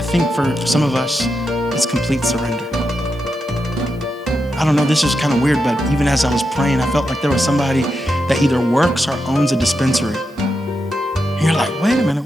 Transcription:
Already playing: upright bass A#1, nylon-string guitar F3 A4 A#4 D5
0.08 mandolin A#4
0.18 mandolin A4, nylon-string guitar A4 A#4 D5, riq
0.43 upright bass A#1, nylon-string guitar F3, mandolin A#4, riq
0.69 nylon-string guitar A4 A#4 D5, riq
0.96 nylon-string guitar A4 A#4 D5, mandolin D5
1.19 upright bass A#1, nylon-string guitar A#3, mandolin C5, riq
1.47 nylon-string guitar F4 A#4 D5, mandolin A#4
1.71 nylon-string guitar F4 A#4 D5, mandolin D5, riq
1.96 upright bass A#1, nylon-string guitar F3, mandolin C5, riq
2.22 nylon-string guitar F4 A#4 D5, mandolin A#4, riq
2.30 mandolin A#4
2.38 mandolin A#4
2.45 nylon-string guitar F4 A#4 D5, mandolin A#4
2.52 mandolin A#4
2.59 mandolin A#4
2.72 upright bass A#1, nylon-string guitar F3, mandolin D5, riq
2.81 mandolin D5
2.89 mandolin D5
2.99 nylon-string guitar F4 A#4 D5, mandolin D5, riq
3.05 mandolin D5
3.12 mandolin D5
3.19 mandolin D5
3.24 nylon-string guitar F4 A#4 D5, mandolin D5
3.33 mandolin D5
3.41 mandolin D5
3.48 upright bass A#1, nylon-string guitar F3, mandolin D5
3.56 mandolin D5
3.65 mandolin D5
3.72 mandolin D5
3.77 nylon-string guitar F4 A#4 D5, mandolin D5, riq
3.86 mandolin D5
4.01 nylon-string guitar F4 A#4 D5, mandolin D5
4.26 upright bass C2, nylon-string guitar C4, mandolin C5, riq
4.53 mandolin A#4, nylon-string guitar A#4 C5 E5
4.78 nylon-string guitar A#4 C5 E5, mandolin D5, riq
5.03 upright bass C2, nylon-string guitar G3, mandolin C5, riq
5.30 nylon-string guitar A#4 C5 E5, mandolin A#4, riq
5.54 mandolin A4, nylon-string guitar A#4 C5 E5
5.79 upright bass C2, nylon-string guitar G3, mandolin G4, riq
6.06 nylon-string guitar A#4 C5 E5
6.19 mandolin A#4
6.30 mandolin A4, nylon-string guitar A#4 C5 E5, riq
6.55 upright bass C2, nylon-string guitar G3, mandolin A#4, riq
6.82 nylon-string guitar A#4 C5 E5, mandolin C5, riq
7.05 nylon-string guitar A#4 C5 E5, mandolin D5
7.30 upright bass F2, nylon-string guitar F3, mandolin C5, riq
7.58 nylon-string guitar F4 A4 C5, mandolin A#4
7.82 nylon-string guitar F4 A4 C5, mandolin D5, riq
8.07 upright bass F2, nylon-string guitar C3, mandolin C5, riq
8.29 mandolin C5
8.34 nylon-string guitar F4 C5, mandolin A#4, riq
8.60 nylon-string guitar F4 A4 C5
8.83 upright bass F2, nylon-string guitar C3, mandolin C5, riq
9.12 nylon-string guitar F4 A4 C5, mandolin D5
9.36 nylon-string guitar F4 A4 C5, mandolin D#5
9.59 upright bass F2, nylon-string guitar C3, mandolin D5, riq
9.69 mandolin D5
9.79 mandolin D5
9.86 nylon-string guitar F4 A4 C5, mandolin D5, riq
9.94 mandolin D5
10.01 mandolin D5
10.14 nylon-string guitar F4 A4 C5, mandolin C5
10.37 upright bass G2, nylon-string guitar G3, mandolin A#4, riq
10.67 nylon-string guitar F4 G4 A#4
10.91 nylon-string guitar F4 G4 A#4, mandolin C5
11.15 upright bass G2, nylon-string guitar D3, mandolin D5, riq
11.43 nylon-string guitar F4 G4 A#4
11.54 mandolin D#5
11.66 nylon-string guitar F4 G4 A#4, mandolin D5
11.90 upright bass G2, nylon-string guitar D3, mandolin C5, riq

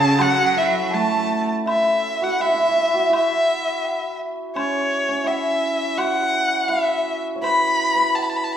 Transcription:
Already playing: cello C#3, hammered dulcimer C#4 F#4 A4, dizi A5, erhu A5
0.18 cello F#3, hammered dulcimer F#4, dizi F#5, erhu F#5, high woodblock
0.57 hammered dulcimer E4, erhu E5
0.91 cello A3, hammered dulcimer A4, dizi A5, erhu A5
1.66 hammered dulcimer E4, erhu E5, high woodblock
2.22 hammered dulcimer F#4, erhu F#5
2.40 hammered dulcimer E4, erhu E5, low woodblock
2.49 hammered dulcimer E4
2.54 hammered dulcimer E4
2.60 hammered dulcimer E4
2.68 hammered dulcimer E4
2.76 hammered dulcimer E4
2.94 hammered dulcimer F#4
3.10 hammered dulcimer E4, high woodblock
3.16 erhu E5
3.84 low woodblock
4.55 hammered dulcimer C#4, erhu C#5, high woodblock
5.09 hammered dulcimer C#4
5.24 hammered dulcimer E4, erhu E5, low woodblock
5.97 hammered dulcimer F#4, erhu F#5, high woodblock
6.68 hammered dulcimer E4, erhu E5
7.36 hammered dulcimer C#5
7.42 hammered dulcimer B4, erhu B5, dizi B5, high woodblock
7.95 hammered dulcimer B4, dizi B5
8.15 erhu A5, low woodblock
8.22 erhu B5
8.29 erhu A5
8.36 erhu B5
8.44 erhu A5
8.53 erhu B5

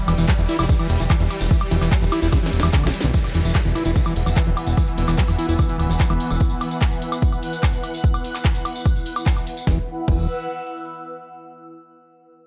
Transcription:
Already playing: synth drone E3 G3
0.08 analog synth bass E1, acid bass E3, open hi-hat, ride, high woodblock
0.18 analog synth bass E1, acid bass E3, closed hi-hat, tambourine
0.27 acid bass F#3, kick, clap, closed hi-hat, tambourine, high woodblock
0.39 analog synth bass E1, acid bass E3, closed hi-hat, tambourine
0.49 acid bass E4, open hi-hat, ride
0.59 analog synth bass E1, acid bass E4, closed hi-hat, tambourine, high woodblock
0.69 acid bass D3, kick, closed hi-hat, tambourine
0.79 acid bass E3, closed hi-hat, tambourine, high woodblock
0.90 analog synth bass E1, open hi-hat, ride
1.00 analog synth bass E1, acid bass E3, closed hi-hat, tambourine
1.10 acid bass E3, kick, clap, closed hi-hat, tambourine, high woodblock
1.20 analog synth bass E1, acid bass E3, tambourine
1.30 open hi-hat, ride, high woodblock
1.41 analog synth bass E1, closed hi-hat, tambourine
1.51 acid bass E3, kick, closed hi-hat, tambourine
1.61 closed hi-hat, tambourine, high woodblock
1.71 analog synth bass E1, acid bass E3, open hi-hat, ride
1.81 analog synth bass E1, acid bass E3, clap, closed hi-hat, tambourine, high woodblock
1.92 acid bass F#3, kick, clap, closed hi-hat, tambourine
2.02 analog synth bass E1, acid bass E3, open hi-hat, tambourine
2.12 acid bass E4, open hi-hat, ride, high woodblock
2.22 analog synth bass E1, acid bass E4, closed hi-hat, tambourine
2.32 acid bass D3, kick, snare, closed hi-hat, tambourine, high woodblock
2.43 acid bass E3, snare, closed hi-hat, tambourine
2.53 analog synth bass E1, open hi-hat, ride
2.60 analog synth bass E1, acid bass E3, snare, open hi-hat, tambourine, high woodblock
2.73 acid bass D3, kick, snare, clap, closed hi-hat, tambourine
2.84 analog synth bass B1, acid bass F#3, snare, closed hi-hat, tambourine, high woodblock
2.94 open hi-hat, ride
3.01 analog synth bass B1, acid bass D3, snare, closed hi-hat, tambourine
3.14 acid bass E3, synth drone E3 B3, analog synth pad E4, kick, closed hi-hat, crash, tambourine, downlifter
3.24 closed hi-hat, tambourine, high woodblock
3.35 analog synth bass E1, acid bass E3, open hi-hat
3.40 analog synth pad B4
3.45 analog synth bass E1, acid bass E3, closed hi-hat, tambourine
3.55 acid bass F#3, kick, clap, closed hi-hat, tambourine, high woodblock
3.65 analog synth bass E1, acid bass E3, closed hi-hat, tambourine
3.75 acid bass E4, open hi-hat, high woodblock
3.79 analog synth pad F#5
3.85 analog synth bass E1, acid bass E4, closed hi-hat, tambourine
3.96 acid bass D3, analog synth pad E6, kick, closed hi-hat, tambourine
4.06 acid bass E3, closed hi-hat, tambourine, high woodblock
4.16 analog synth bass E1, open hi-hat
4.26 analog synth bass E1, acid bass E3, closed hi-hat, tambourine, high woodblock
4.37 acid bass E3, kick, clap, closed hi-hat
4.47 analog synth bass E1, acid bass E3, closed hi-hat, tambourine
4.57 open hi-hat, high woodblock
4.67 analog synth bass E1, closed hi-hat, tambourine
4.77 acid bass E3, kick, closed hi-hat, tambourine, high woodblock
4.88 closed hi-hat, tambourine
4.98 analog synth bass E1, acid bass E3, open hi-hat
5.08 analog synth bass E1, acid bass E3, clap, closed hi-hat, tambourine, high woodblock
5.18 acid bass F#3, kick, clap, closed hi-hat, tambourine
5.28 analog synth bass E1, acid bass E3, open hi-hat, tambourine, high woodblock
5.39 acid bass E4, open hi-hat
5.49 analog synth bass E1, acid bass E4, closed hi-hat, tambourine
5.59 acid bass D3, kick, closed hi-hat, tambourine, high woodblock
5.69 acid bass E3, closed hi-hat, tambourine
5.79 analog synth bass D1, open hi-hat, high woodblock
5.90 analog synth bass E1, acid bass E3, closed hi-hat, tambourine
6.00 acid bass E3, kick, clap, closed hi-hat, tambourine
6.10 analog synth bass E1, acid bass E3, closed hi-hat, tambourine, high woodblock
6.20 open hi-hat
6.30 analog synth bass E1, closed hi-hat, tambourine, high woodblock
6.40 kick, closed hi-hat, tambourine
6.50 closed hi-hat, tambourine
6.61 open hi-hat, high woodblock
6.71 closed hi-hat, tambourine
6.81 kick, clap, closed hi-hat, tambourine, high woodblock
6.90 analog synth pad F#6, closed hi-hat, tambourine
7.02 open hi-hat
7.12 closed hi-hat, tambourine, high woodblock
7.22 kick, closed hi-hat, tambourine
7.33 closed hi-hat, tambourine, high woodblock
7.43 open hi-hat
7.53 closed hi-hat, tambourine
7.63 kick, clap, closed hi-hat, tambourine, high woodblock
7.73 closed hi-hat, tambourine
7.84 open hi-hat, high woodblock
7.94 closed hi-hat, tambourine
8.04 kick, closed hi-hat, tambourine
8.14 closed hi-hat, tambourine, high woodblock
8.24 open hi-hat
8.35 clap, closed hi-hat, tambourine, high woodblock
8.45 kick, clap, closed hi-hat
8.55 open hi-hat, tambourine
8.65 open hi-hat, high woodblock
8.75 closed hi-hat, tambourine
8.85 kick, closed hi-hat, tambourine, high woodblock
8.96 closed hi-hat, tambourine
9.06 open hi-hat
9.16 closed hi-hat, tambourine, high woodblock
9.26 kick, clap, closed hi-hat, tambourine
9.37 closed hi-hat, tambourine, high woodblock
9.47 open hi-hat
9.57 closed hi-hat, tambourine
9.67 analog synth bass E1, acid bass E3, analog synth pad E4, kick, snare
9.73 analog synth pad B4
9.79 analog synth pad F#5
9.86 analog synth pad E6
10.08 analog synth bass E1, acid bass E3, kick, crash

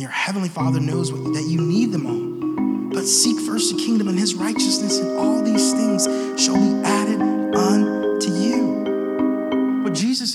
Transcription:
0.60 marimba C3 C4
0.92 marimba G4
1.26 marimba D#4
1.59 marimba F4
1.76 marimba D#4
2.09 marimba F4
2.42 marimba D#4
2.58 marimba G#3 C4
2.92 marimba G4
3.24 marimba D#4
3.57 marimba F4
3.74 marimba D#4
4.07 marimba F4
4.40 marimba D#4
4.55 glass harmonica C4 G4 D#5, marimba C4
4.90 marimba G4
5.22 marimba C4 D#4
5.55 marimba C4 G4
5.73 marimba C4
6.06 marimba G4
6.39 marimba C4
6.53 glass harmonica G#3 D#4 C5, marimba G#3 C4
6.87 marimba G4
7.20 marimba G#3 D#4
7.53 marimba G#3 G#4
7.69 marimba C4
8.03 marimba G#4
8.36 marimba C4
8.52 glass harmonica C4 G4 D#5, marimba C4
8.86 marimba G4
9.19 marimba C4 D#4
9.52 marimba C4 G4
9.69 marimba C4

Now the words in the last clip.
your heavenly Father knows what, that you need them all. But seek first the kingdom and his righteousness, and all these things shall be added unto you. What Jesus